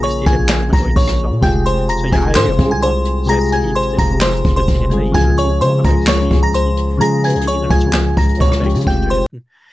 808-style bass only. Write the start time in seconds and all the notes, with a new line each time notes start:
Already playing: A#1
0.26 A#1
0.73 A#1
0.96 A#1
1.31 A#2
1.43 F1
1.89 E1
2.01 F1
2.12 F1
2.36 G#2
2.47 F1
2.59 C2
3.64 G#1
3.99 F1
4.45 F1
4.68 F1
4.91 G1
5.15 C#2
5.61 C#3
5.85 C#2
6.31 C#2
7.01 C#3
7.36 C#2
7.71 C#2
8.17 C#2
8.40 C#2
8.75 C#3
8.87 F1